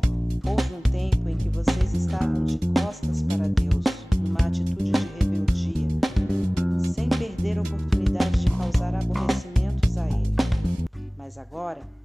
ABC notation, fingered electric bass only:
X:1
M:4/4
L:1/16
Q:1/4=110
K:Ebmix
V:1 name="Fingered electric bass" clef=bass
B,,,3 C,,2 z C,,2 B,,,2 A,,,2 B,,, A,,, F,, =E,, | E,,3 F,,2 z E,,2 G,,2 F,,2 z2 _G,,2 | F,,3 G,,2 z G,,2 F,,2 E,,2 z G,, G,, _G,, | F,,3 E,,2 z F,,2 E,,2 G,,2 F,,2 =B,,,2 |
B,,,3 C,,2 z C,,2 B,,,2 A,,,2 B,,, A,,, F,, =E,, |]